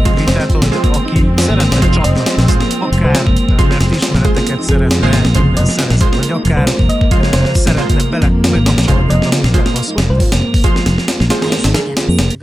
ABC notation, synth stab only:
X:1
M:4/4
L:1/16
Q:"Swing 16ths" 1/4=136
K:Fm
V:1 name="Synth stab"
[A,Fc] z4 z [A,Fc]8- [A,Fc]2 | [A,Fc] z4 z [A,Fc]8- [A,Fc]2 | [A,Fc] z4 z [A,Fc]6- [A,Fc] [A,Fc] z2 | [A,Fc] z4 z [A,Fc]8- [A,Fc]2 |
[A,Fc] z4 z [A,Fc]8- [A,Fc]2 | [A,Fc] z4 z [A,Fc]8- [A,Fc]2 | [A,Fc] z4 z [A,Fc]8- [A,Fc]2 |]